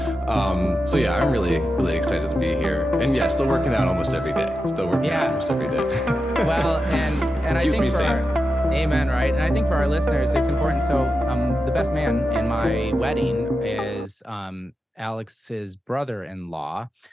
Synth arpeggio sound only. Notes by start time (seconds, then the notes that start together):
0.07 E4
0.36 C3
0.64 G3
0.93 E3
1.21 E4
1.50 E3
1.78 C3
2.07 E4
2.36 C3
2.64 G3
2.93 E3
3.21 E4
3.50 E3
3.79 C3
4.07 C3
4.36 G3
4.64 E3
4.93 C3
5.21 E4
5.50 C3
5.79 G3
6.07 A#3
6.36 E4
6.64 E3
6.93 C3
7.22 E4
7.50 C3
7.79 G3
8.07 A#3
8.36 E4
8.64 E3
8.93 C3
9.21 E4
9.50 C3
9.79 G3
10.07 A#3
10.36 E4
10.64 E3
10.93 C3
11.21 E4
11.50 C3
11.79 G3
12.07 A#3
12.36 E4
12.64 E3
12.93 C3
13.22 C3
13.50 C3
13.79 G4